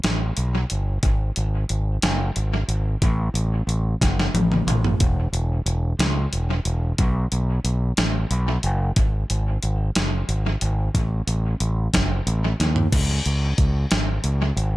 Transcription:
0.04 0.30 A1 medium
0.04 snare loud
0.04 closed hi-hat medium
0.37 0.64 B1 medium
0.37 closed hi-hat medium
0.70 0.97 G1 medium
0.70 closed hi-hat medium
1.03 1.29 G#1 medium
1.03 kick loud
1.03 closed hi-hat medium
1.36 1.63 G#1 medium
1.36 closed hi-hat medium
1.69 1.96 G#1 medium
1.69 closed hi-hat medium
2.02 2.29 F#1 medium
2.02 snare loud
2.02 closed hi-hat medium
2.36 2.63 G#1 medium
2.36 closed hi-hat medium
2.68 2.95 G#1 medium
2.68 closed hi-hat medium
3.02 3.28 A1 medium
3.02 kick loud
3.02 closed hi-hat medium
3.34 3.61 A1 medium
3.34 closed hi-hat medium
3.67 3.94 A1 medium
3.67 closed hi-hat medium
4.01 4.28 F#1 medium
4.01 kick medium
4.01 snare medium
4.01 closed hi-hat medium
4.20 snare medium
4.34 4.60 A1 medium
4.34 closed hi-hat medium
4.34 high tom medium
4.52 mid tom medium
4.67 4.93 A1 medium
4.67 closed hi-hat medium
4.67 mid tom medium
4.85 floor tom medium
5.00 5.27 E1 loud
5.00 kick loud
5.00 closed hi-hat medium
5.33 5.59 E1 medium
5.33 closed hi-hat medium
5.66 5.92 E1 medium
5.66 closed hi-hat medium
5.99 6.25 C#2 medium
5.99 snare loud
5.99 closed hi-hat medium
6.33 6.59 E1 medium
6.33 closed hi-hat medium
6.65 6.92 E1 medium
6.65 closed hi-hat medium
6.98 7.25 B1 medium
6.98 kick loud
6.98 closed hi-hat medium
7.32 7.58 B1 medium
7.32 closed hi-hat medium
7.64 7.91 B1 medium
7.64 closed hi-hat medium
7.97 8.24 A1 medium
7.97 snare loud
7.97 closed hi-hat medium
8.31 8.57 B1 medium
8.31 closed hi-hat medium
8.63 8.90 F#1 medium
8.63 closed hi-hat medium
8.96 9.23 G#1 medium
8.96 kick loud
8.96 closed hi-hat medium
9.30 9.56 G#1 medium
9.30 closed hi-hat medium
9.63 9.89 G#1 medium
9.63 closed hi-hat medium
9.95 10.22 F#1 medium
9.95 snare loud
9.95 closed hi-hat medium
10.29 10.55 G#1 medium
10.29 closed hi-hat medium
10.61 10.88 G#1 medium
10.61 closed hi-hat medium
10.94 11.21 A1 medium
10.94 kick loud
10.94 closed hi-hat medium
11.27 11.53 A1 medium
11.27 closed hi-hat medium
11.60 11.87 A1 medium
11.60 closed hi-hat medium
11.93 12.20 F#1 medium
11.93 kick medium
11.93 snare loud
11.93 closed hi-hat medium
12.27 12.53 A1 medium
12.27 closed hi-hat medium
12.60 12.86 D#2 medium
12.60 snare soft
12.60 closed hi-hat medium
12.76 floor tom medium
12.92 13.19 C#2 medium
12.92 kick loud
12.92 closed hi-hat medium
12.92 crash medium
13.26 13.52 C#2 medium
13.26 closed hi-hat medium
13.58 13.84 C#2 medium
13.58 kick medium
13.58 closed hi-hat medium
13.91 14.18 G#1 medium
13.91 snare loud
13.91 closed hi-hat medium
14.24 14.50 C#2 medium
14.24 closed hi-hat medium
14.57 14.76 G#1 medium
14.57 closed hi-hat medium

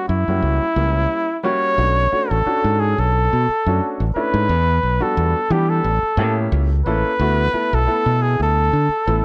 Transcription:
0.09 0.25 F#2 medium
0.09 1.40 E4 medium
0.28 0.40 F#2 medium
0.28 0.63 G3 medium
0.28 0.63 A#3 medium
0.28 0.63 C#4 medium
0.28 0.63 F#4 medium
0.42 0.58 C#2 medium
0.62 muted fingered electric bass stroke soft
0.76 1.05 C#2 medium
0.76 1.24 G3 medium
0.76 1.24 A#3 medium
0.76 1.24 C#4 medium
0.76 1.24 E4 medium
1.43 1.78 G3 medium
1.43 1.78 A#3 medium
1.43 1.77 C#4 medium
1.43 1.77 F#4 medium
1.43 2.31 C#5 loud
1.78 2.07 B1 medium
1.78 2.02 A3 medium
1.78 2.03 C#4 medium
1.78 2.03 D4 medium
1.78 2.03 F#4 medium
2.12 2.36 A3 medium
2.12 2.36 C#4 medium
2.12 2.36 D4 medium
2.12 2.37 F#4 medium
2.12 muted fingered electric bass stroke soft
2.30 2.44 A1 medium
2.30 2.81 A4 medium
2.46 3.29 C#4 medium
2.46 3.29 D4 medium
2.46 3.29 F#4 medium
2.46 3.29 A4 medium
2.46 muted fingered electric bass stroke soft
2.64 2.93 G#2 medium
2.80 3.01 G#4 medium
2.98 3.27 B1 medium
2.98 4.01 A4 medium
3.33 3.46 B2 medium
3.48 muted fingered electric bass stroke soft
3.66 3.79 F#2 medium
3.66 4.02 A3 medium
3.66 4.02 C#4 medium
3.66 4.02 D4 medium
3.66 4.02 F#4 medium
4.00 4.13 A1 medium
4.15 4.49 A3 medium
4.15 4.50 C#4 medium
4.15 4.50 D4 medium
4.15 4.50 E4 medium
4.15 5.04 B4 medium
4.15 muted fingered electric bass stroke soft
4.34 4.47 G#2 medium
4.49 4.78 E2 medium
4.83 4.99 B1 medium
5.00 5.36 G3 medium
5.00 5.36 B3 medium
5.00 5.36 D4 medium
5.00 5.36 F#4 medium
5.00 5.53 A4 medium
5.00 muted fingered electric bass stroke soft
5.17 5.33 E2 medium
5.50 5.80 E3 loud
5.50 5.85 G3 medium
5.50 5.85 B3 medium
5.50 5.85 D4 medium
5.50 5.85 G4 medium
5.50 5.71 G4 medium
5.69 6.44 A4 medium
5.84 6.01 A1 medium
6.03 muted fingered electric bass stroke soft
6.17 6.47 A2 medium
6.17 6.66 A#3 medium
6.17 6.66 C#4 medium
6.17 6.66 E4 medium
6.17 6.67 G4 medium
6.52 6.81 C#2 loud
6.85 7.02 A1 medium
6.85 7.11 A#3 medium
6.85 7.11 C#4 medium
6.85 7.11 E4 medium
6.85 7.11 A4 medium
6.85 7.76 B4 medium
7.19 7.49 D2 medium
7.19 7.45 A3 medium
7.19 7.45 B3 medium
7.19 7.45 E4 medium
7.19 7.45 F#4 medium
7.53 7.78 A3 medium
7.53 7.78 B3 medium
7.53 7.78 E4 medium
7.53 7.78 A4 medium
7.53 muted fingered electric bass stroke soft
7.73 7.86 B1 medium
7.73 8.23 A4 medium
7.87 8.71 A3 medium
7.87 8.71 B3 medium
7.87 8.71 E4 medium
7.87 8.71 A4 medium
7.87 muted fingered electric bass stroke soft
8.06 8.35 B2 medium
8.22 8.41 G#4 medium
8.40 8.69 D2 medium
8.40 9.24 A4 medium
8.73 8.87 D3 medium
8.89 muted fingered electric bass stroke soft
9.07 9.21 A1 medium
9.07 9.24 A3 medium
9.07 9.24 B3 medium
9.07 9.24 E4 medium
9.07 9.24 A4 medium

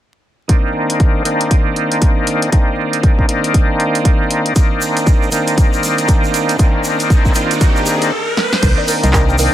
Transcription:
0.48 1.22 D#3 medium
0.48 1.23 A#3 medium
0.48 1.23 C4 medium
0.48 1.24 D4 medium
0.48 kick loud
0.48 closed hi-hat medium
0.90 closed hi-hat medium
1.00 kick loud
1.00 closed hi-hat soft
1.24 2.50 D#3 medium
1.24 2.50 A#3 medium
1.24 2.50 C4 medium
1.24 2.51 D4 loud
1.24 closed hi-hat medium
1.41 closed hi-hat medium
1.51 kick loud
1.51 closed hi-hat medium
1.76 closed hi-hat soft
1.92 closed hi-hat medium
2.02 kick loud
2.02 closed hi-hat medium
2.27 closed hi-hat medium
2.42 closed hi-hat medium
2.51 3.26 D#3 medium
2.51 3.26 A#3 medium
2.51 3.27 C4 medium
2.51 3.27 D4 medium
2.51 kick loud
2.51 closed hi-hat medium
2.93 closed hi-hat medium
3.03 kick loud
3.03 closed hi-hat soft
3.19 kick medium
3.28 4.53 D#3 medium
3.28 4.53 A#3 medium
3.28 4.54 C4 medium
3.28 4.54 D4 loud
3.28 closed hi-hat medium
3.44 closed hi-hat medium
3.54 kick loud
3.54 closed hi-hat medium
3.80 closed hi-hat soft
3.95 closed hi-hat soft
4.05 kick loud
4.05 closed hi-hat medium
4.31 closed hi-hat medium
4.46 closed hi-hat medium
4.55 5.29 D#3 medium
4.55 5.30 A#3 medium
4.55 5.30 C4 medium
4.55 5.30 D4 medium
4.55 kick loud
4.55 closed hi-hat medium
4.55 riser medium
4.55 shaker soft
4.82 shaker medium
4.97 closed hi-hat soft
4.97 shaker soft
5.07 kick loud
5.07 closed hi-hat soft
5.07 shaker medium
5.23 shaker soft
5.31 6.56 D#3 medium
5.31 6.57 A#3 medium
5.31 6.57 C4 medium
5.31 6.58 D4 loud
5.31 closed hi-hat medium
5.31 shaker medium
5.47 closed hi-hat soft
5.47 shaker soft
5.58 kick loud
5.58 closed hi-hat medium
5.58 shaker medium
5.73 shaker soft
5.83 closed hi-hat soft
5.83 shaker medium
5.98 closed hi-hat soft
5.98 shaker soft
6.08 kick loud
6.08 closed hi-hat medium
6.08 shaker medium
6.24 shaker soft
6.34 closed hi-hat medium
6.34 shaker loud
6.49 closed hi-hat soft
6.49 shaker soft
6.58 7.33 D#3 medium
6.58 7.33 A#3 medium
6.58 7.33 C4 medium
6.58 7.34 D4 medium
6.58 kick loud
6.58 closed hi-hat medium
6.58 shaker medium
6.84 shaker medium
7.00 closed hi-hat soft
7.00 shaker soft
7.10 kick loud
7.10 closed hi-hat soft
7.10 shaker medium
7.25 kick medium
7.25 shaker soft
7.34 8.11 D#3 loud
7.34 8.12 A#3 medium
7.34 8.12 C4 medium
7.34 8.13 D4 loud
7.34 closed hi-hat medium
7.34 shaker medium
7.51 closed hi-hat soft
7.51 shaker soft
7.61 kick loud
7.61 closed hi-hat medium
7.61 shaker medium
7.76 shaker soft
7.86 closed hi-hat soft
7.86 shaker loud
8.02 closed hi-hat soft
8.02 shaker soft
8.37 snare medium
8.53 snare medium
8.62 8.74 C2 loud
8.62 9.36 D#3 medium
8.62 9.36 A#3 medium
8.62 9.37 C4 medium
8.62 9.37 D4 medium
8.62 8.71 A#4 medium
8.62 kick loud
8.62 closed hi-hat medium
8.62 crash loud
8.62 shaker soft
8.78 8.81 D5 medium
8.88 9.01 A#4 medium
8.88 open hi-hat loud
8.88 shaker medium
9.03 9.48 C2 medium
9.03 9.09 D#5 medium
9.03 closed hi-hat medium
9.03 shaker soft
9.13 9.27 A#4 medium
9.13 kick loud
9.13 clap loud
9.13 shaker medium
9.29 9.35 G5 loud
9.29 shaker soft
9.38 9.54 D#3 medium
9.38 9.54 A#3 medium
9.38 9.54 C4 medium
9.38 9.54 D4 loud
9.38 9.44 A#4 medium
9.38 open hi-hat medium
9.38 shaker medium

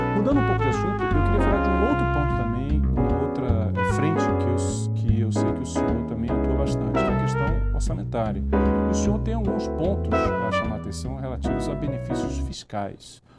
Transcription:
0.00 0.30 B1 medium
0.00 0.30 B3 medium
0.00 0.30 C#4 medium
0.00 0.30 D#4 medium
0.00 0.30 F#4 medium
0.00 0.20 A4 medium
0.00 0.30 A4 medium
0.20 0.36 C#4 soft
0.31 0.70 A1 medium
0.31 0.59 F#4 medium
0.59 0.75 A4 medium
0.71 1.10 G#1 medium
0.71 0.98 G#4 medium
0.99 1.15 F#4 medium
1.11 1.50 F#1 medium
1.11 1.38 F4 medium
1.37 1.88 C4 medium
1.37 1.89 C#4 medium
1.37 1.89 D#4 medium
1.37 1.55 D#4 medium
1.37 1.89 F4 medium
1.37 1.89 G#4 medium
1.51 1.89 C#2 medium
1.51 2.71 F4 medium
1.90 2.29 C2 medium
2.30 2.69 G#1 medium
2.69 2.83 C#2 medium
2.83 2.95 C2 medium
2.96 3.09 G#1 medium
2.96 3.47 B3 medium
2.96 3.48 C#4 medium
2.96 3.47 D4 medium
2.96 3.48 F#4 medium
2.96 3.48 G#4 medium
3.09 3.48 E2 medium
3.49 3.88 F#2 medium
3.77 3.93 B4 medium
3.88 4.28 G#2 medium
3.88 4.16 F#4 medium
4.15 4.66 B3 medium
4.15 4.66 C#4 medium
4.15 4.66 D4 medium
4.15 4.66 F#4 medium
4.15 4.66 G#4 medium
4.15 4.29 G#4 medium
4.29 4.68 F#2 medium
4.69 5.07 A2 medium
5.08 5.47 G#2 medium
5.35 5.48 B3 medium
5.35 5.48 C#4 medium
5.35 5.48 D#4 medium
5.35 5.48 E4 medium
5.35 5.48 G#4 medium
5.48 5.87 E2 medium
5.75 5.87 B3 medium
5.75 5.88 C#4 medium
5.75 5.88 D#4 medium
5.75 5.88 E4 medium
5.75 5.88 G#4 medium
5.88 6.27 D#2 medium
6.28 6.66 C#2 medium
6.28 6.89 B3 medium
6.28 6.89 C#4 medium
6.28 6.89 D#4 medium
6.28 6.89 E4 medium
6.28 6.89 G#4 medium
6.68 7.06 B1 medium
6.94 7.06 G3 medium
6.94 7.06 C4 medium
6.94 7.06 E4 medium
6.94 7.06 F#4 medium
6.94 7.07 A#4 medium
6.94 7.11 E5 medium
7.07 7.46 C2 medium
7.07 7.36 A4 medium
7.34 7.48 A#4 medium
7.47 7.86 G1 medium
7.87 8.25 B1 medium
8.26 8.65 C#2 medium
8.53 9.03 G#3 medium
8.53 9.03 C#4 medium
8.53 9.03 D#4 medium
8.53 9.03 F#4 medium
8.53 9.04 B4 medium
8.65 9.04 D#2 medium
9.05 9.44 B1 medium
9.45 9.84 D2 medium
9.45 10.06 A3 soft
9.45 10.07 C4 soft
9.45 10.07 E4 soft
9.45 10.07 F#4 soft
9.45 10.07 B4 medium
9.84 10.23 E2 medium
10.11 10.24 A3 medium
10.11 10.24 C4 medium
10.11 10.24 E4 medium
10.11 10.24 F#4 medium
10.11 10.24 B4 medium
10.11 10.29 E5 medium
10.24 10.63 F#2 medium
10.24 10.51 B4 medium
10.52 10.60 D5 medium
10.64 11.03 E2 medium
11.04 11.43 C#2 medium
11.44 11.83 G#1 medium
11.44 11.68 B3 medium
11.44 11.67 D#4 medium
11.44 11.68 E4 medium
11.44 11.68 F#4 medium
11.44 11.83 E5 medium
11.84 12.22 B1 medium
11.84 12.23 C#5 medium
12.10 12.22 B3 medium
12.10 12.23 D#4 medium
12.10 12.23 E4 medium
12.10 12.23 F#4 medium
12.23 12.47 C#2 medium
12.49 muted upright bass stroke soft

